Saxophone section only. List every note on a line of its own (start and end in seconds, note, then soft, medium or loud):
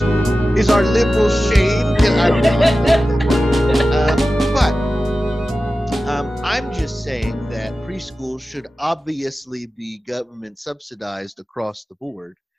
0.00 0.66 D#4 loud
0.00 0.66 F#4 loud
0.00 0.22 B4 loud
0.71 1.96 F#4 medium
0.71 1.96 A#4 medium
0.71 1.53 C#5 loud
1.60 2.02 D#5 loud
2.01 3.27 F4 medium
2.01 3.27 G#4 medium
2.01 2.99 D5 loud
3.34 3.73 A#4 medium
3.77 4.16 A#4 medium
4.20 4.62 D5 medium
4.63 5.89 F#4 medium
4.63 5.89 B4 medium
4.63 5.49 D#5 medium
5.51 5.93 F5 medium
5.94 7.07 A#4 medium
5.94 7.07 B4 medium
5.94 6.80 F#5 medium
6.81 7.11 D#5 medium
7.24 8.93 F4 medium
7.24 8.94 G#4 medium
7.24 8.93 D5 medium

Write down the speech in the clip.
Hmm? Is our liberal shame? I don't know. I'm done with that. um, but um, I'm just saying that preschools should obviously be government subsidized across the board,